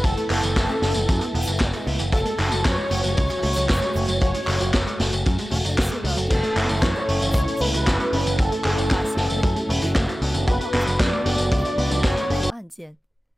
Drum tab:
CC |----------------|----------------|----------------|x---------------|
HH |xxoxx-oxxxoxxxox|xxoxx-oxxxoxxxox|xxoxxxoxxxoxxxox|xxoxx-oxxxoxxxox|
TB |xx-xxx-xxx-xxx-x|xx-x-x-xxx-xxx-x|xx-xxx-xxx-xxx-x|xx-xxx-xxx-xxx-x|
CP |--x-x-------x---|--x-x-------x---|--x-x-------x---|--x-x-------x---|
SD |----o-o-----o---|----o-------o---|----o-o-----o---|----o-------o---|
BD |o---o---o---o---|o---o---o---o---|o---o---o---o---|o---o---o---o---|

CC |----------------|----------------|
HH |xxoxx-oxxxoxxxox|xxoxx-oxxxoxxxox|
TB |-x-xxx-xxx-xxx-x|xx-xxx-xxx-xxx-x|
CP |--x-x-------x---|--x-x-------x---|
SD |----o-o-----o---|----o-------o---|
BD |o---o---o---o---|o---o---o---o---|